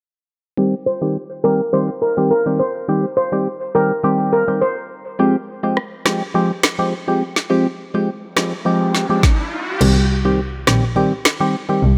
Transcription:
0.57 D#3 G3 C4 G4
0.86 C5
1.01 D#3 G3 C4 G4
1.44 D#3 G3 C4 G4 A#4
1.73 D#3 G3 C4 G4 C5
2.02 A#4
2.17 D#3 G3 C4 G4
2.31 A#4
2.46 D#3 G3 C4 G4
2.59 C5
2.88 D#3 G3 C4 G4
3.17 C5
3.32 D#3 G3 C4 G4
3.75 D#3 G3 C4 G4 A#4
4.03 D#3 G3 C4 G4
4.33 A#4
4.48 D#3 G3 C4 G4
4.62 C5
5.19 F3 G#3 C4 G4
5.63 F3 G#3 C4 G4
5.77 cross-stick
6.05 F3 G#3 C4 G4, cross-stick, snare
6.34 F3 G#3 C4 G4
6.63 cross-stick, snare
6.79 F3 G#3 C4 G4
7.08 F3 G#3 C4 G4
7.36 snare
7.50 F3 G#3 C4 G4, riser
7.94 F3 G#3 C4 G4
8.36 F3 G#3 C4 G4, cross-stick, snare
8.65 F3 G#3 C4 G4
8.95 snare
9.09 F3 G#3 C4 G4
9.23 kick, snare
9.81 C2 D#3 G3 C4 G4, crash
10.25 D#3 G3 C4 G4
10.67 A#1 D#3 G3 C4 G4, cross-stick, snare
10.96 D#3 G3 C4 G4
11.25 cross-stick, snare
11.40 D#3 G3 C4 G4
11.69 D#3 G3 C4 G4
11.83 C2

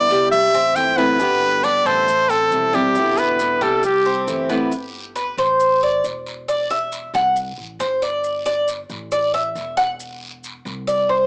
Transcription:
Already playing: D3 G3 B3 E4 D5
0.09 C2 G3, short guiro, maracas
0.31 E5, muted steel-string acoustic guitar stroke, long guiro, maracas
0.53 A1 C4, maracas
0.76 G1 E3 A3 C4 E4 G5, short guiro, maracas
0.97 E3 A3 B3 C4 E4 B4, short guiro, maracas
1.19 B2 D3 G3 B3 G4, long guiro, maracas
1.63 D3 G3 B3 D4 G4 D5, short guiro, maracas
1.85 A1 A3 C5, short guiro, maracas
2.08 muted steel-string acoustic guitar stroke, long guiro, maracas
2.30 C4 A4, maracas
2.51 E1 E3 G3 C4 E4, short guiro, maracas
2.73 G3 C4 D4 E4 G4, short guiro, maracas
2.95 B2 D3 G3 B3 E4 G4, long guiro, maracas
3.17 B3 B4, maracas
3.39 D3 G3 B3 E4, short guiro, maracas
3.61 C2 G3 A4, short guiro, maracas
3.83 G4, muted steel-string acoustic guitar stroke, long guiro, maracas
4.06 C4
4.27 G1 E3 A3 C4 E4, short guiro, maracas
4.49 E3 A3 B3 C4 E4, short guiro, maracas
4.72 long guiro, maracas
5.16 B4, short guiro, maracas
5.37 A1 C5, short guiro, maracas
5.60 long guiro, maracas
5.83 D5
6.04 E1, short guiro, maracas
6.26 short guiro, maracas
6.48 D5, long guiro, maracas
6.70 E5, maracas
6.92 short guiro, maracas
7.14 C2 F#5, short guiro, maracas
7.36 long guiro, maracas
7.58 A1
7.79 G1 C5, short guiro, maracas
8.02 D5, short guiro, maracas
8.24 long guiro, maracas
8.46 D5, maracas
8.68 short guiro, maracas
8.90 A1, short guiro, maracas
9.12 D5, long guiro, maracas
9.34 E5
9.55 E1, short guiro, maracas
9.77 F#5, short guiro, maracas
10.00 long guiro, maracas
10.44 short guiro, maracas
10.65 C2, short guiro, maracas
10.87 D5, long guiro, maracas
11.09 C5

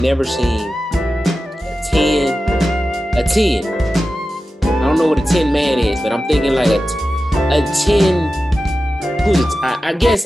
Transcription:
Already playing: D2 E3 E4 G4 B4 D5
0.23 D2 E3 E4 G4 A5, closed hi-hat
0.27 B4 C5
0.35 D5
0.43 D2, kick, closed hi-hat
0.58 B5, closed hi-hat
0.91 B1 E3 E4 F4 B4 E5, kick, closed hi-hat
0.96 D5
1.00 G4
1.25 F5, snare, clap, closed hi-hat
1.35 E5
1.46 D5
1.54 E5
1.59 F1 F5, open hi-hat
1.78 closed hi-hat
1.92 G1 G3 D4 F4 A4, kick, closed hi-hat
1.97 C5
2.27 closed hi-hat
2.46 C2 G3 D4 F4 A4, kick, closed hi-hat
2.52 C5
2.60 snare, clap, closed hi-hat
2.93 A1, closed hi-hat
3.13 A1, kick, closed hi-hat
3.26 C2, kick, closed hi-hat
3.62 G3 D4 F4 A4 E5, closed hi-hat
3.66 B4
3.73 C5
3.79 A1, kick, closed hi-hat
3.84 snare
3.94 C6, snare, clap, closed hi-hat
4.29 open hi-hat
4.48 closed hi-hat
4.62 C2 G3 C4 D4 E4 A4 A5, kick, closed hi-hat
4.67 B4
4.96 snare, closed hi-hat
5.17 B1, kick
5.25 G#5
5.30 A5, snare, clap, closed hi-hat
5.63 B1 C3 G3 D4 E4, closed hi-hat
5.67 A4 B4
5.83 B1 G5, kick
5.97 closed hi-hat
6.30 G1 C3 G3 D4 E4 E5, kick, closed hi-hat
6.35 A4 B4
6.49 closed hi-hat
6.54 snare
6.64 A1 A3 E4 G4 A#4 C#6, snare, clap, closed hi-hat
6.69 C5
6.76 C#5
6.99 C#2, closed hi-hat
7.18 closed hi-hat
7.32 D2 D3 D4 F4 G4 C5 A5, kick, closed hi-hat
7.36 E5
7.66 snare, closed hi-hat
7.85 C2 D3 D4 F4 G4 C5, kick
7.90 E5
7.99 E2 A5, snare, clap, closed hi-hat
8.33 C2, closed hi-hat
8.52 G5, kick, closed hi-hat
8.65 C2, kick, closed hi-hat
9.00 D3 D4 F4 G4 C5 F5, closed hi-hat
9.05 D5
9.12 F5
9.19 D2, kick, closed hi-hat
9.23 snare
9.33 D6, snare, clap, closed hi-hat
9.68 closed hi-hat
10.01 E2 E3 D4 G4 B4 B5, kick, closed hi-hat
10.06 E5

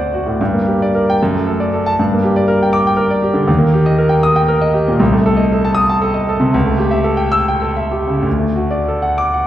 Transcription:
Already playing: D2 C4 F#4 C5 D5 F#5 D6
0.14 F#4
0.26 A2
0.41 G2
0.54 A#3
0.67 G4
0.82 D5
0.95 A#4
1.10 G5
1.23 F#2
1.34 A3
1.47 A4
1.60 D5
1.73 A4
1.86 A5
1.99 G2
2.13 A#3
2.23 G4
2.36 D5
2.48 A#4
2.63 G5
2.73 D6
2.87 G5
2.97 A#4
3.10 D5
3.22 G4
3.34 D3
3.47 D#2
3.59 A#3
3.74 G4
3.86 D#5
3.98 A#4
4.09 G5
4.23 D#6
4.36 G5
4.48 A#4
4.61 D#5
4.74 G4
4.88 A#2
5.00 C2
5.13 A3
5.26 A4
5.37 D#5
5.52 A4
5.65 A5
5.75 D#6
5.90 A5
6.01 A4
6.14 D#5
6.29 A4
6.40 C3
6.54 C#2
6.65 A3
6.78 G4
6.91 E5
7.04 A4
7.17 G5
7.32 E6
7.48 G5
7.62 A4
7.77 E5
7.91 G4
8.07 C#3
8.22 D2
8.39 A3
8.56 F#4
8.71 D5
8.88 A4
9.02 F#5
9.18 D6
9.34 F#5

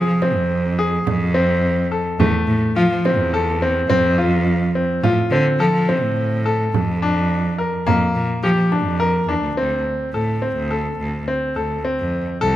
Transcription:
Already playing: G#4
0.07 F3
0.22 C4, frame drum
0.35 F2
0.51 frame drum
0.79 G#4
1.06 F2, frame drum
1.34 C4
1.92 A4
2.19 E2 A3, frame drum
2.47 A2
2.76 F3 F4
2.90 F3
3.05 C4, frame drum
3.19 E2
3.34 A4, frame drum
3.62 C4
3.90 F2 C4, frame drum
4.18 F4
4.75 C4
5.03 A2 F4, frame drum
5.31 D3 C4
5.59 F3 A4
5.73 F3
5.89 C4, frame drum
6.02 A2
6.18 frame drum
6.46 A4
6.73 F2, frame drum
7.02 D4
7.58 A#4
7.87 F2 A#3, frame drum
8.15 A#2, frame drum
8.43 F3 G4
8.57 F3
8.72 D4, frame drum
8.85 F2
9.00 A#4
9.28 E2 D4
9.41 D2
9.56 D2 C4
10.13 A2 A4
10.42 C4
10.56 D2
10.71 A4
10.99 D2
11.28 C4
11.56 D2 A4
11.85 C4
12.00 F2
12.41 C2 A4

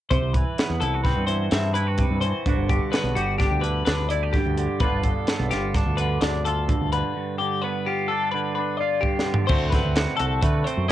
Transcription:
0.11 C2 C3 C5, kick, closed hi-hat
0.22 C2
0.34 E3 B4, kick, closed hi-hat
0.58 B3, snare, closed hi-hat
0.70 E2
0.81 C2 E4 A4, closed hi-hat
0.94 F#4
1.04 C4 B4, kick, snare, closed hi-hat
1.17 G2
1.27 E3 C5, closed hi-hat
1.51 G2 C4 E5, snare, closed hi-hat
1.74 E4 B4, closed hi-hat
1.87 F#4
1.98 C3, kick, closed hi-hat
2.10 G2
2.21 E3 C5, closed hi-hat
2.46 G1 G2 D3 B3 D4 F#4, kick, closed hi-hat
2.57 G1
2.69 D3 G4, kick, closed hi-hat
2.92 B3 B4, snare, closed hi-hat
3.03 B1
3.15 G1 F#4 G4, closed hi-hat
3.38 D4 G4, kick, snare, closed hi-hat
3.50 D2
3.61 D3 B4, closed hi-hat
3.85 D2 D4 B4, snare, closed hi-hat
4.09 E4 D5, closed hi-hat
4.23 G4
4.33 G2 G4, kick, snare, closed hi-hat
4.46 D2
4.58 D3, closed hi-hat
4.80 G1 G2 D3 B3 D4 F4 B4, kick, closed hi-hat
4.92 G1
5.03 D3 A4, kick, closed hi-hat
5.27 B3, snare, closed hi-hat
5.40 B1
5.51 G1 F4 G4, snare, closed hi-hat
5.75 D4 A4, kick, snare, closed hi-hat
5.86 D2
5.97 D3 B4, closed hi-hat
6.21 D2 D4 D5, snare, closed hi-hat
6.45 F4 A4, closed hi-hat
6.68 G2, kick, closed hi-hat
6.81 D2
6.92 D3 B4, closed hi-hat
7.17 G2
7.38 D3 G4
7.62 B3 B4
7.86 F4 G4
8.08 D4 A4
8.31 D3 B4
8.55 D4 B4
8.77 F4 D5
9.01 G2 G4, kick
9.19 snare
9.25 D3
9.34 floor tom
9.47 D2 D3 A3 C4 C5, kick, crash
9.51 F#4
9.70 C4 B4, kick, snare, closed hi-hat
9.85 D2
9.96 F#4, snare, closed hi-hat
10.17 C2 F#4 A4, closed hi-hat
10.42 D3 A3 B4, kick, closed hi-hat
10.64 C4 C5, closed hi-hat
10.77 F#2
10.88 D5

